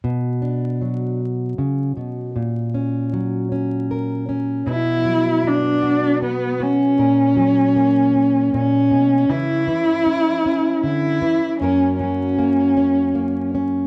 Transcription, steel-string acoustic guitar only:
\new Staff \with { instrumentName = "Steel-string acoustic guitar" } { \time 3/4 \key b \minor \tempo 4 = 78 << { r8 d'4 r4. | r8 cis'4 cis'8 ais'8 cis'8 | b4 b8 fis'8 b8 fis'8 | ais'4 ais8 cis'4. |
<e cis'>4 cis'8 cis'4. | <fis ais cis' ais'>4 ais8 cis'8 ais8 cis'8 | } \\ { b,4 fis4 cis8 b,8 | ais,4 fis2 | b,8 fis2~ fis8 | ais,8 fis4. ais,8 b,8 |
cis8 e4. d8 e8 | fis,8 fis2~ fis8 | } >> }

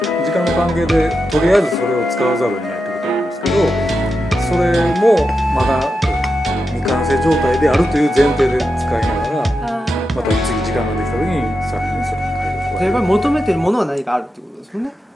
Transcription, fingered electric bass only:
\new Staff \with { instrumentName = "Fingered electric bass" } { \clef bass \time 4/4 \key fis \dorian \tempo 4 = 70 r8 e,,8 gis,,16 fis,,16 gis,,16 r2 r16 | fis,,8 a,,8 b,,8. r16 cis,8 fis,,16 r16 cis,8 fis,,8 | e,,8 e,,8 fis,,16 r16 gis,,8 e,,8 e,,16 r4 r16 | fis,,1 | }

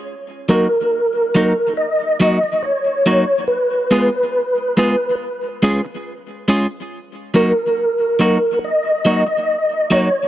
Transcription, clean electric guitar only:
\new Staff \with { instrumentName = "Clean electric guitar" } { \time 4/4 \key ees \minor \tempo 4 = 70 r8 <ges bes ees' ges'>8 r8 <ges bes ees' ges'>8 r8 <ges bes ees' ges'>8 r8 <ges bes ees' ges'>8 | r8 <aes ces' f' aes'>8 r8 <aes ces' f' aes'>8 r8 <aes des' f' aes'>8 r8 <aes des' f' aes'>8 | r8 <ges bes ees' ges'>8 r8 <ges bes ees' ges'>8 r8 <ges bes ees' ges'>8 r8 <ges bes ees' ges'>8 | }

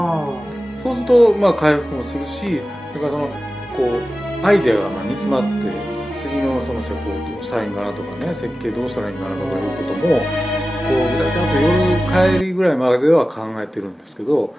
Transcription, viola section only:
\new Staff \with { instrumentName = "Viola section" } { \time 6/8 \key gis \minor \tempo 4. = 48 << { cis''8 gis'8 cis''8 ais'8 g'8 ais'8 | b'8 gis'8 b'8 cis''8 e''8 cis''8 | ais'8 gis'8 ais'8 ais'8 g'8 ais'8 | gis'8 b'8 gis'8 b'8 gis'8 b'8 |
dis''16 dis''16 dis''16 dis''16 dis''16 dis''16 dis''16 dis''16 dis''16 dis''16 dis''16 dis''16 | } \\ { gis'8 ais'8 gis'8 dis'8 g'8 dis'8 | dis'8 gis'8 dis'8 e'8 gis'8 e'8 | d'8 eis'8 d'8 dis'8 g'8 dis'8 | b'8 gis'8 b'8 gis'8 b'8 gis'8 |
b'2. | } >> }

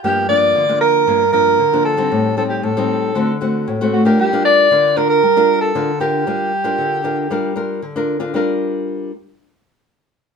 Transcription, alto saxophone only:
\new Staff \with { instrumentName = "Alto saxophone" } { \time 4/4 \key g \minor \tempo 4 = 116 g'8 d''4 bes'4 bes'4 a'8~ | a'8 a'16 g'16 a'4. r4 fis'16 g'16 | g'8 d''4 bes'16 bes'4 a'8. g'8~ | g'2. r4 |
r1 | }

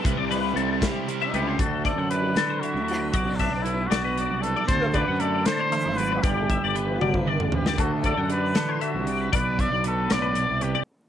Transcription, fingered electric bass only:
\new Staff \with { instrumentName = "Fingered electric bass" } { \clef bass \time 6/8 \key d \mixolydian \tempo 4. = 77 c,16 c,8. c,8 r4 des,8 | d,8. fis,8. d8. d,8. | b,,8. b,,8. b,,8. c,8 r16 | d,8. fis,8. d8. aes,,8. |
g,,8. g,,8. g,,8. a,,8 r16 | d,8. fis,8. d8. c,8. | b,,8. b,,8. b,,8. c,8 r16 | }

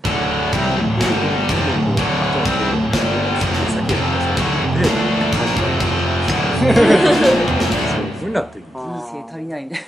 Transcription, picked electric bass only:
\new Staff \with { instrumentName = "Picked electric bass" } { \clef bass \time 4/4 \key d \minor \tempo 4 = 125 d,,4 c,8 d,,8 g,,4 f,,8 d,,8 | d,,4 c,8 d,,8 g,,4 f,,8 d,,8 | f,,4 d,,8 f,,8 d,4 bes,,8 f,,8 | f,,4 d,,8 f,,8 d,4 bes,,8 f,,8 |
d,,8 r2. r8 | }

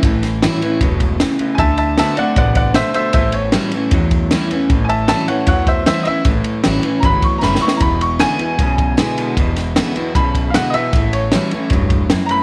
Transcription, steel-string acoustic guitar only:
\new Staff \with { instrumentName = "Steel-string acoustic guitar" } { \time 4/4 \key a \major \tempo 4 = 154 << { r4 <e g cis' e'>8 <cis' e'>8 r2 | r4 <d a c' fis'>8 <c' fis'>8 r2 | r4 <e g cis' e'>8 <cis' e'>8 r4 <e g cis' e'>8 <cis' e'>8 | r4 <e g cis' e'>8 <cis' e'>8 r4 <e g cis' e'>8 <cis' e'>8 |
r4 <e g cis' e'>8 <cis' e'>8 r4 <e g cis' e'>8 <cis' e'>8 | r4 <d gis b e'>8 <b e'>8 r4 <d gis b e'>4 | r4 <d gis b e'>8 <b e'>8 r4 <d gis b e'>8 <b e'>8 | r4 <e g cis' e'>8 <cis' e'>8 r2 | } \\ { a,2 b,4 cis4 | d2 c4 b,4 | a,2 e,2 | a,2 e,2 |
a,2 e,2 | e,2 b,2 | e,2 b,2 | a,2 g,4 fis,4 | } >> }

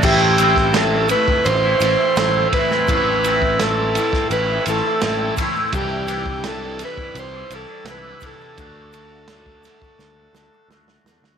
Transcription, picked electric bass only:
\new Staff \with { instrumentName = "Picked electric bass" } { \clef bass \time 4/4 \key a \dorian \tempo 4 = 84 a,,2 a,,8 a,,16 r16 a,,8 r8 | a,,2 a,,8 a,,16 r16 a,,8 r8 | c,2 c,8 c,16 r16 c,8 r8 | d,2 d,8 d,16 r16 d,8 e,16 d,16 | }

